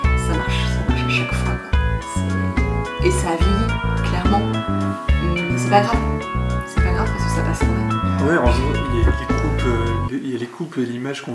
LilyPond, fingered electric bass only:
\new Staff \with { instrumentName = "Fingered electric bass" } { \clef bass \time 6/8 \key a \major \tempo 4. = 71 b,,8. b,,8. b,8. b,,8 r16 | a,,8 r16 fis,8. a,,8 r16 cis,8 r16 | a,,8. a,,8. a,8. g,8 r16 | d,8 r16 b,8. d,8 r16 b,,8 r16 |
a,,8. a,,8. a,8. fis,8 r16 | a,,8. fis,,8 r16 a,,8. fis,,8. | }